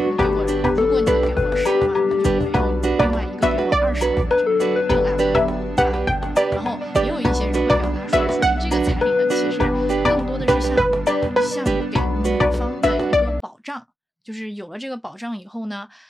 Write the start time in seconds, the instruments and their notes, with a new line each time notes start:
Already playing: ambient pad F#3 B3 D4, soft synth lead F#4
0.06 cajon slap
0.18 808-style bass G1, ambient pad G3, synth stab B3 D4 G4 B4, soft synth lead G4, cajon bass, high woodblock
0.48 nylon-string guitar D4 G4 B4, cajon slap, cabasa
0.64 synth stab B3 D4 G4 B4, cajon bass, high woodblock
0.78 soft synth lead A4, cajon slap
0.94 cajon slap
1.07 808-style bass B1, synth stab B3 D4 G4 B4, nylon-string guitar D4 G4 B4, cajon slap, cabasa
1.23 cajon slap
1.37 808-style bass G1, soft synth lead B4, cajon bass
1.52 cajon slap
1.65 nylon-string guitar D4 G4 B4, soft synth lead G4, cajon slap, cabasa, high woodblock
1.81 cajon bass, cajon slap
1.95 soft synth lead G4, cajon slap, high woodblock
2.11 cajon slap
2.25 808-style bass G1, nylon-string guitar D4 G4 B4, cajon bass, cabasa
2.40 muted nylon-string guitar stroke, cajon bass
2.54 808-style bass B1, ambient pad F#3 B3 D4, synth stab B3 D4 F#4 B4, cajon bass, high woodblock
2.70 cajon slap
2.83 nylon-string guitar D4 F#4 B4, cajon slap, cabasa
2.99 808-style bass B1, synth stab B3 D4 F#4 B4, synth pluck D5, cajon bass, high woodblock
3.13 cajon slap
3.29 cajon slap
3.42 808-style bass A1, synth stab B3 D4 F#4 B4, nylon-string guitar D4 F#4 B4, synth pluck E5, cabasa
3.58 nylon-string guitar D4 F#4 B4, cajon slap
3.72 808-style bass B1, synth pluck D5
3.87 cajon slap
4.01 nylon-string guitar D4 F#4 B4, cajon slap, cabasa, high woodblock
4.17 808-style bass A1, cajon bass
4.30 soft synth lead B4, cajon slap, high woodblock
4.46 soft synth lead A4, cajon slap
4.60 nylon-string guitar D4 F#4 B4, cajon slap, cabasa
4.76 soft synth lead B4, cajon slap
4.89 808-style bass G1, ambient pad G3, synth stab B3 D4 G4 B4, cajon bass, high woodblock
5.05 cajon slap
5.19 nylon-string guitar D4 G4 B4, cajon slap, cabasa
5.34 synth stab B3 D4 G4 B4, synth pluck E5, cajon bass, high woodblock
5.48 cajon slap
5.64 cajon slap
5.78 808-style bass B1, synth stab B3 D4 G4 B4, nylon-string guitar D4 G4 B4, synth pluck F#5, cajon bass, cabasa
5.93 nylon-string guitar D4 G4 B4, cajon slap
6.07 808-style bass G1, synth pluck G5, cajon bass
6.23 cajon slap
6.36 nylon-string guitar D4 G4 B4, synth pluck D5, cajon slap, cabasa, high woodblock
6.52 cajon bass, cajon slap
6.66 cajon slap, high woodblock
6.82 cajon slap
6.95 808-style bass G1, nylon-string guitar D4 G4 B4, synth pluck D5, cabasa
7.11 muted nylon-string guitar stroke, cajon slap
7.24 808-style bass B1, ambient pad F#3, synth stab B3 D4 F#4 B4, cajon bass, high woodblock
7.41 cajon slap
7.54 nylon-string guitar D4 F#4 B4, cajon slap, cabasa
7.69 808-style bass B1, synth stab B3 D4 F#4 B4, synth pluck D5, cajon bass, high woodblock
7.84 cajon slap
7.99 cajon slap
8.13 808-style bass A1, synth stab B3 D4 F#4 B4, nylon-string guitar D4 F#4 B4, synth pluck E5, cajon slap, cabasa
8.28 nylon-string guitar D4 F#4 B4, cajon slap
8.42 808-style bass B1, synth pluck F#5, cajon slap
8.58 cajon slap
8.71 nylon-string guitar D4 F#4 B4, cabasa, high woodblock
8.87 808-style bass A1, cajon bass
9.01 soft synth lead B4, cajon slap, high woodblock
9.17 cajon slap
9.30 nylon-string guitar D4 F#4 B4, cajon slap, cabasa
9.47 cajon slap
9.60 808-style bass G1, ambient pad G3 D4, synth stab B3 D4 G4 B4, cajon bass, high woodblock
9.89 nylon-string guitar D4 G4 B4, cabasa
10.05 synth stab B3 D4 G4 B4, synth pluck D5, cajon bass, high woodblock
10.19 cajon slap
10.35 cajon slap
10.48 808-style bass B1, synth stab B3 D4 G4 B4, nylon-string guitar D4 G4 B4, synth pluck B4, cajon bass, cajon slap, cabasa
10.64 nylon-string guitar D4 G4 B4, cajon slap
10.78 808-style bass G1, synth pluck B4, cajon bass
10.93 cajon slap
11.07 nylon-string guitar D4 G4 B4, synth pluck D5, cabasa, high woodblock
11.22 cajon bass, cajon slap
11.36 synth pluck B4, cajon slap, high woodblock
11.52 cajon slap
11.66 808-style bass G1, nylon-string guitar D4 G4 B4, cajon slap, cabasa
11.81 muted nylon-string guitar stroke, cajon slap
11.95 808-style bass B1, ambient pad F#3 D4, synth stab B3 D4 F#4 B4, cajon bass, high woodblock
12.11 cajon slap
12.24 nylon-string guitar D4 F#4 B4, cajon slap, cabasa
12.40 808-style bass B1, synth stab B3 D4 F#4 B4, synth pluck D5, cajon bass, high woodblock
12.54 cajon slap
12.70 cajon slap
12.83 808-style bass A1, synth stab B3 D4 F#4 B4, nylon-string guitar D4 F#4 B4, synth pluck E5, cabasa
12.99 nylon-string guitar D4 F#4 B4, cajon slap
13.13 808-style bass B1, synth pluck D5, cajon slap
13.28 cajon slap